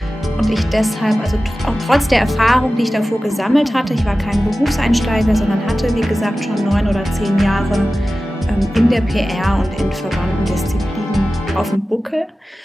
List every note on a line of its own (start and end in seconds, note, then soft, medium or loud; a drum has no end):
0.00 1.23 D3 medium
0.00 0.28 E3 loud
0.00 0.28 G3 medium
0.00 3.94 A3 medium
0.00 0.91 B3 medium
0.00 3.94 G4 medium
0.00 3.94 C6 medium
0.23 0.47 E1 medium
0.23 1.31 D3 medium
0.23 shaker medium
0.43 open hi-hat medium
0.43 shaker soft
0.57 0.70 E2 medium
0.57 1.24 E3 loud
0.57 kick loud
0.57 clap medium
0.57 open hi-hat soft
0.57 shaker soft
0.78 shaker soft
0.91 4.02 B3 medium
0.91 shaker medium
1.11 open hi-hat medium
1.11 shaker soft
1.25 1.49 E1 medium
1.25 1.58 E3 medium
1.25 3.96 E3 medium
1.25 kick loud
1.25 open hi-hat soft
1.25 shaker soft
1.46 shaker soft
1.59 1.72 E1 medium
1.59 2.33 E3 loud
1.59 clap soft
1.59 shaker medium
1.80 open hi-hat medium
1.80 shaker soft
1.94 2.62 E1 medium
1.94 2.33 G3 medium
1.94 kick loud
1.94 clap medium
1.94 open hi-hat soft
1.94 shaker soft
2.15 shaker soft
2.28 4.03 D3 medium
2.28 shaker medium
2.48 open hi-hat medium
2.48 shaker soft
3.30 high tom medium
3.50 high tom medium
3.64 mid tom medium
3.84 mid tom medium
3.98 4.22 E1 medium
3.98 4.65 E3 loud
3.98 9.40 E4 medium
3.98 6.68 A4 medium
3.98 6.68 B4 medium
3.98 6.68 G5 medium
3.98 kick loud
3.98 open hi-hat soft
3.98 shaker soft
4.19 shaker soft
4.32 4.45 E1 medium
4.32 6.36 B3 medium
4.32 shaker medium
4.53 open hi-hat medium
4.53 shaker soft
4.66 5.42 E1 medium
4.66 4.99 E3 medium
4.66 clap loud
4.66 open hi-hat soft
4.66 shaker soft
4.84 5.98 A3 medium
4.84 5.99 B3 medium
4.84 6.00 D4 medium
4.84 6.00 E4 loud
5.00 5.74 E3 loud
5.00 shaker medium
5.20 kick loud
5.20 open hi-hat medium
5.20 shaker soft
5.34 5.74 G3 medium
5.34 open hi-hat soft
5.34 shaker soft
5.69 5.92 E1 medium
5.69 6.76 D3 medium
5.69 shaker medium
5.89 open hi-hat medium
5.89 shaker soft
6.02 6.15 E2 medium
6.02 6.70 E3 loud
6.02 6.33 A3 loud
6.02 6.33 B3 medium
6.02 6.34 D4 medium
6.02 6.34 E4 loud
6.02 clap loud
6.02 open hi-hat soft
6.02 shaker soft
6.24 shaker soft
6.36 6.53 A3 medium
6.36 6.54 B3 medium
6.36 8.41 B3 medium
6.36 6.54 D4 medium
6.36 6.54 E4 loud
6.36 shaker medium
6.55 7.53 G3 medium
6.55 7.54 B3 medium
6.55 7.55 D4 medium
6.55 open hi-hat medium
6.55 shaker soft
6.59 7.55 F#4 medium
6.71 6.94 E1 loud
6.71 7.04 E3 medium
6.71 9.41 G3 medium
6.71 9.41 D5 medium
6.71 9.41 F#5 medium
6.71 kick loud
6.71 open hi-hat soft
6.71 shaker soft
6.92 shaker soft
7.05 7.17 E1 medium
7.05 7.78 E3 loud
7.05 clap soft
7.05 shaker medium
7.25 open hi-hat medium
7.25 shaker soft
7.39 8.15 E1 medium
7.39 7.78 G3 medium
7.39 clap loud
7.39 open hi-hat soft
7.39 shaker soft
7.57 8.71 G3 medium
7.57 8.72 B3 medium
7.57 8.72 D4 medium
7.57 8.73 F#4 loud
7.73 9.49 D3 medium
7.73 shaker medium
7.93 kick loud
7.93 open hi-hat medium
7.93 shaker soft
8.07 8.74 E3 loud
8.07 open hi-hat soft
8.07 shaker soft
8.41 8.65 E1 medium
8.41 10.45 B3 medium
8.41 kick medium
8.41 shaker medium
8.62 open hi-hat medium
8.62 shaker soft
8.75 8.88 E2 medium
8.75 9.08 E3 medium
8.75 9.06 G3 medium
8.75 9.06 B3 medium
8.75 9.06 D4 medium
8.75 9.07 F#4 loud
8.75 clap loud
8.75 open hi-hat soft
8.75 shaker soft
8.96 kick loud
8.96 shaker soft
9.09 9.49 E3 medium
9.09 9.26 G3 medium
9.09 9.26 B3 medium
9.09 9.27 D4 medium
9.09 9.27 F#4 loud
9.09 kick medium
9.09 shaker medium
9.28 10.26 G3 medium
9.28 10.27 A3 medium
9.28 10.28 C4 medium
9.28 10.28 E4 medium
9.28 open hi-hat medium
9.28 shaker soft
9.43 9.67 E1 loud
9.43 9.83 G3 medium
9.43 11.77 D4 medium
9.43 11.77 A4 medium
9.43 11.77 G5 medium
9.43 11.77 C6 medium
9.43 kick loud
9.43 open hi-hat soft
9.43 shaker medium
9.64 shaker soft
9.78 9.90 E1 medium
9.78 11.77 D3 medium
9.78 shaker medium
9.98 open hi-hat medium
9.98 shaker soft
10.12 10.88 E1 medium
10.12 10.79 E3 loud
10.12 clap loud
10.12 open hi-hat soft
10.12 shaker soft
10.30 11.44 G3 medium
10.30 11.44 A3 medium
10.34 11.46 E4 loud
10.46 11.77 B3 medium
10.46 shaker medium
10.66 kick loud
10.66 open hi-hat medium
10.66 shaker soft
10.80 11.13 E3 medium
10.80 open hi-hat soft
10.80 shaker soft
11.14 11.38 E1 medium
11.14 11.77 E3 loud
11.14 shaker medium
11.34 open hi-hat medium
11.34 shaker soft
11.47 11.61 E2 medium
11.47 11.77 G3 loud
11.47 11.77 G3 medium
11.47 11.77 A3 medium
11.47 11.77 C4 medium
11.47 11.77 E4 loud
11.47 clap loud
11.47 open hi-hat soft
11.47 shaker soft
11.69 shaker soft